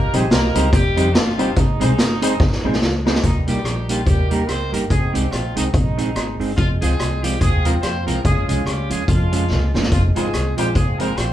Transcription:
Already playing: C2 A#3 D#4 G4 A#4
0.13 A#1 G3 G#3 C4 D#4 G4 G#4 C5, closed hi-hat
0.30 C2 A#3 D#4 G4 A#4 C5, snare, closed hi-hat
0.54 C#2 G3 C4 D#4 G4 C5, closed hi-hat
0.73 D#2 G3 C4 D#4 G4, kick, closed hi-hat
0.96 F2 G3 C4 D#4 G4 C5, closed hi-hat
1.14 G1 F3 C4 F4, snare, closed hi-hat
1.38 G3 C4 D#4 G4 C5, closed hi-hat
1.56 G#1 D#3 G#3 C4 D#4, kick, closed hi-hat
1.80 C2 G#3 C4 D#4 G#4 C5, closed hi-hat
1.98 G1 G#4 C5, snare, closed hi-hat
2.21 G#3 C4 D#4 G#4 C5, closed hi-hat
2.40 G#1, kick, snare
2.52 snare
2.64 A#1 G#3 C4 D#4 G#4 C5
2.73 snare
2.82 C#2, snare
3.05 G#3 C4 D#4 G#4 C5, snare
3.15 snare
3.24 D#2 D#3 G3 A#3 D#4, kick, closed hi-hat
3.47 C2 G3 A#3 D#4 G4, closed hi-hat
3.65 A#1, cross-stick, closed hi-hat
3.89 F3 G3 A#3 D#4 F4 G4, closed hi-hat
4.06 D#2 G3 A#3 D#4 G4, kick, closed hi-hat
4.31 G3 A#3 D#4 G4 A#4, closed hi-hat
4.48 C#2 C4 C5, cross-stick, closed hi-hat
4.72 G1 G3 A#3 D#4 G4 A#4, closed hi-hat
4.90 G#1 G#3 C4 D#4 G#4, kick, closed hi-hat
5.14 C2 G3 G#3 C4 D#4 G4 G#4, closed hi-hat
5.32 A#1 F3 F4, cross-stick, closed hi-hat
5.56 C2 D#3 G#3 C4 D#4 G#4, closed hi-hat
5.72 A#1 D#3 G#3 C4 D#4, kick, closed hi-hat
5.97 G#3 C4 D#4 G#4, closed hi-hat
6.15 G#1, cross-stick, closed hi-hat
6.39 G1 G#3 C4 D#4 G#4, open hi-hat
6.57 F2 F3 G#3 C4 F4, kick, closed hi-hat
6.81 C#2 F3 G#3 C4 F4 G#4, closed hi-hat
6.99 C2, cross-stick, closed hi-hat
7.23 F3 G3 G#3 C4 F4 G4, closed hi-hat
7.41 D#2 G#3 C4 F4 G#4, kick, closed hi-hat
7.65 F3 G#3 A#3 C4 F4 A#4, closed hi-hat
7.82 F2 C4 C5, cross-stick, closed hi-hat
8.06 C2 F3 G#3 A#3 C4 F4 A#4, closed hi-hat
8.23 C#2 G#3 C#4 F4 G#4, kick, closed hi-hat
8.47 C2 F3 G#3 C#4 F4 G#4, closed hi-hat
8.65 C#2 G3 G4, cross-stick, closed hi-hat
8.89 D#2 F3 G#3 C#4 F4 G#4, closed hi-hat
9.07 F2 F3 G#3 C#4 F4, kick, closed hi-hat
9.32 F3 G#3 C#4 F4, closed hi-hat
9.50 C#2, snare
9.74 G1 F3 G#3 C#4 F4, snare
9.83 snare
9.91 F1 F3 G#3 C4 F4, kick, closed hi-hat
10.15 G#1 F3 G#3 C4 F4 G#4 C5, closed hi-hat
10.33 C2 G#4 C5, cross-stick, closed hi-hat
10.57 A#1 F3 G3 G#3 C4 F4 G4 G#4 C5, closed hi-hat
10.75 G#1 G#3 C4 F4 G#4, kick, closed hi-hat
10.99 F3 G#3 A#3 C4 F4 G#4 A#4 C5, closed hi-hat
11.17 A#1 C4 C5, cross-stick, closed hi-hat

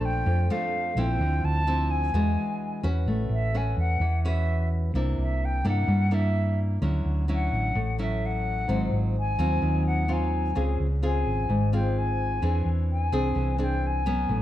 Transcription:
Already playing: A#1 A#2 F3 A3 D4
0.05 G5
0.26 F2
0.50 F3 A3 D4 F5
0.96 A#1 F3 C4 E4 G5
1.20 D2 D3
1.44 D2 A5
1.67 F3 C4 E4
1.90 G#5
2.14 E2 E3 G#3 D4 F#4
2.83 E2 C#4 F#4 B4
3.06 A1 A3
3.29 A1 E5
3.54 C#4 F#4 B4 G#5
3.77 E2 F#5
4.00 E2 E3
4.25 C#4 F#4 B4 E5
4.94 C2 C3 A#3 D4 E4
5.18 C2 E5
5.45 G5
5.65 G2 A#3 D4 E4 F#5
5.88 G2 G3
6.11 A#3 D4 E4 E5
6.82 D2 D3 F#3 C#4 E4
7.05 D2
7.28 F#3 C#4 E4
7.33 F#5
7.52 A1
7.75 A1 A2
7.99 F#3 C#4 E4 E5
8.25 F#5
8.68 G#1 G#2 F#3 C4 F4
8.92 G#1
9.19 G#5
9.38 D#2 F#3 C4 F4
9.62 D#2 D#3
9.87 F#5
10.08 F#3 C4 F4 G#5
10.55 C#2 C#3 C4 F4 G#4
10.80 C#2
11.03 C4 F4 G#4 G#5
11.26 G#1
11.49 G#1 G#2
11.73 C4 F4 G#4 G5
11.98 G#5
12.42 E2 E3 C4 D4 G#4
12.65 E2
12.91 G#5
13.12 C2 C4 D4 G#4
13.35 C2 E3
13.58 C4 D4 G#4 G5
13.86 G#5
14.06 F#3 B3 C#4
14.29 A1 A2

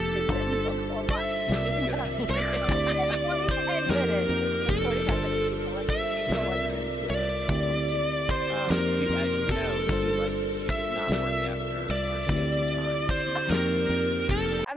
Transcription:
Already playing: F1 F3 A#3 C4 D#4 G4 A4
0.27 G1 G3 D4 F4, kick, closed hi-hat
0.31 A4 C5
0.68 closed hi-hat
1.09 E5, kick, closed hi-hat
1.47 C2 C3 C4 F4 A#4, closed hi-hat
1.52 D5, snare
1.90 closed hi-hat
2.28 C2 D5, closed hi-hat
2.66 D2 D3 C4 E4 G4, kick, closed hi-hat
2.72 C5
2.78 D5
3.08 closed hi-hat
3.49 C5, kick, closed hi-hat
3.86 F2 F3 C4 D#4 G4, closed hi-hat
3.91 A#3 A#4, snare
4.29 F2, closed hi-hat
4.68 F1 A4, kick, closed hi-hat
5.06 G1 G3 D4 F4 A4, kick, closed hi-hat
5.12 C5
5.48 closed hi-hat
5.89 E5, kick, closed hi-hat
6.27 C2 C3 C4 F4 A#4, closed hi-hat
6.32 D5, snare
6.70 closed hi-hat
7.08 C2 D5, closed hi-hat
7.47 D2 D3 C4 E4 G4, kick, closed hi-hat
7.53 D5
7.88 closed hi-hat
8.29 C5, kick, closed hi-hat
8.67 F2 F3 C4 D#4 A#4, closed hi-hat
8.71 A#3 G4, snare
9.09 F2, closed hi-hat
9.48 F1 A4, kick, closed hi-hat
9.87 G1 G3 D4 F4, kick, closed hi-hat
9.91 A4 C5
10.28 closed hi-hat
10.69 E5, kick, closed hi-hat
11.07 C2 C3 C4 F4 A#4, closed hi-hat
11.12 D5, snare
11.49 closed hi-hat
11.88 C2 D5, closed hi-hat
12.27 D2 D3 C4 E4 F#4, kick, closed hi-hat
12.32 D5
12.37 G4
12.68 closed hi-hat
13.09 C5, kick, closed hi-hat
13.47 F2 F3 C4 D#4 A#4, closed hi-hat
13.51 A#3 G4, snare
13.89 F2, closed hi-hat
14.29 F1 A4, kick, closed hi-hat

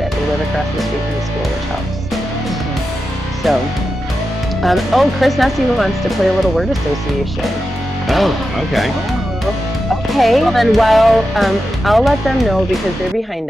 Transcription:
Already playing: D5
0.11 B0 B1 F#2 B2, kick, crash
0.45 crash
0.78 A1 A2 E3 A3, snare, crash
1.11 crash
1.45 B0 B1 F#2 B2, kick, crash
1.78 B0 B1 F#2, crash
2.11 D1 D2 A2 D3 E5, snare, crash
2.30 F#5
2.45 snare
2.60 floor tom
2.76 B0 B1 F#2 B2 E5, kick, crash
2.95 C5
3.10 crash
3.43 F#1 F#2 C#3 F#3 E5, snare, crash
3.61 F#5
3.76 B0 B1 F#2, kick, crash
4.09 A1 A2 E3 A3 E5, kick, crash
4.43 B0 B1 F#2, kick, crash
4.76 F#1 F#2 C#3 F#3 D5, snare, crash
5.10 D5, crash
5.42 B0 B1 F#2 B2, kick, crash
5.76 crash
6.09 F#1 F#2 C#3 F#3, snare, crash
6.42 B0 B1 F#2, kick, crash
6.76 A1 A2 E3 A3, kick, crash
7.09 B0 B1 F#2, kick, crash
7.42 F#1 F#2 C#3 F#3 E5, snare, crash
7.60 F#5
7.76 crash
8.08 B0 B1 F#2 B2 E5, kick, crash
8.27 C5
8.42 crash
8.75 F#1 F#2 C#3 F#3 E5, snare, crash
8.92 F#5
9.09 B0 B1 F#2, kick, crash
9.42 A1 A2 E3 A3 E5, kick, crash
9.74 B0 B1 F#2, kick, crash
10.08 F#1 F#2 C#3 F#3, snare, crash
10.41 D5, crash
10.74 B0 B1 F#2 B2, kick, crash
11.08 crash
11.40 F#1 F#2 C#3 F#3, snare, crash
11.74 B0 B1 F#2, kick, crash
12.06 A1 A2 E3 A3, kick, crash
12.40 B0 B1 F#2, kick, crash
12.73 D1 D2 A2 D3, snare, crash
13.06 crash

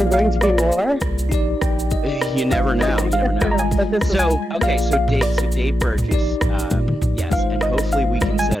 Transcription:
Already playing: A#1 A#3 F4 G#4 D5 F5
0.12 F5, shaker
0.41 D5, cross-stick, shaker
0.58 cross-stick, shaker
0.72 shaker
1.01 C2, kick, cross-stick, shaker
1.18 shaker
1.29 A#1 D#4 G4, kick, shaker
1.34 D5
1.61 A#1 G5, kick, cross-stick, shaker
1.79 shaker
1.91 D#5, kick, shaker
2.08 D5
2.21 A#4, cross-stick, shaker
2.38 shaker
2.50 G#1 G#3 D#4 F4 C5 F5, kick, shaker
2.81 D#5, cross-stick, shaker
2.98 cross-stick, shaker
3.12 F5, shaker
3.39 G#1 G3 G#3 F4, kick, cross-stick, shaker
3.44 D#5
3.51 A#5
3.58 G#5, shaker
3.71 kick, shaker
4.01 C2, kick, cross-stick, shaker
4.19 G#5, shaker
4.31 shaker
4.59 A#1 A#3 F4 G#4, cross-stick, shaker
4.63 D5 F5
4.78 shaker
4.91 F5, shaker
5.08 mid tom
5.21 D5, cross-stick, open hi-hat, shaker
5.38 cross-stick, shaker
5.52 shaker
5.81 C2, kick, cross-stick, shaker
5.98 mid tom, shaker
6.09 A#1 D#4 G4, kick, shaker
6.14 D5
6.41 A#1, kick, cross-stick, mid tom, shaker
6.59 shaker
6.70 A#2, kick, high tom, shaker
6.88 mid tom
7.02 A#1, mid tom, shaker
7.18 floor tom, shaker
7.30 G#1 G#3 D#4 F4 B4 F5, kick, shaker
7.39 C5
7.61 D#5, cross-stick, shaker
7.78 cross-stick, shaker
7.92 F5, shaker
8.19 G#1 G3 G#3 F4, kick, cross-stick, shaker
8.24 D5
8.30 D#5
8.38 G#5, shaker
8.51 kick, shaker

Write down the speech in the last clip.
are going to be more. You never know. You never know. but this was So okay, so Dave, so Dave Burgess, um, yes, and hopefully we can set